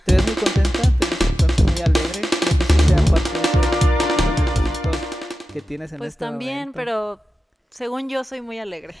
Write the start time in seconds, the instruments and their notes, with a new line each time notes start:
0.09 detuned saw bass G1, kick, closed hi-hat
0.19 snare
0.27 snare, closed hi-hat
0.37 snare
0.46 snare, closed hi-hat
0.56 kick
0.65 snare, closed hi-hat
0.75 snare
0.83 kick, closed hi-hat
1.02 snare, closed hi-hat
1.12 snare
1.21 detuned saw bass D1, snare, closed hi-hat
1.39 kick, closed hi-hat
1.49 snare
1.58 detuned saw bass G1, kick, closed hi-hat
1.68 snare
1.77 closed hi-hat
1.86 kick
1.95 snare, open hi-hat
2.05 snare
2.14 closed hi-hat
2.23 snare
2.32 snare, closed hi-hat
2.42 snare, closed hi-hat
2.47 snare, closed hi-hat
2.51 kick, closed hi-hat
2.61 snare
2.70 detuned saw bass D2, snare, closed hi-hat
2.79 snare, closed hi-hat
2.88 kick, closed hi-hat
2.98 snare
3.07 detuned saw bass G1, analog synth pad D4 F4 A#4 D5, kick, closed hi-hat
3.16 snare
3.25 snare, closed hi-hat
3.35 snare
3.44 snare, closed hi-hat
3.54 kick
3.63 snare, closed hi-hat
3.72 snare
3.81 kick, closed hi-hat
4.00 snare, closed hi-hat
4.10 snare
4.19 detuned saw bass D1, snare, closed hi-hat
4.37 kick, closed hi-hat
4.47 snare
4.56 detuned saw bass G1, kick, closed hi-hat
4.66 snare
4.75 closed hi-hat
4.84 kick
4.93 snare, open hi-hat
5.03 snare
5.12 snare, closed hi-hat
5.22 snare
5.31 snare, closed hi-hat
5.40 snare, closed hi-hat
5.49 detuned saw bass G2, snare, closed hi-hat
5.59 snare, closed hi-hat
5.68 detuned saw bass G1, snare, closed hi-hat
5.78 snare, closed hi-hat
5.87 snare, closed hi-hat
5.96 snare, closed hi-hat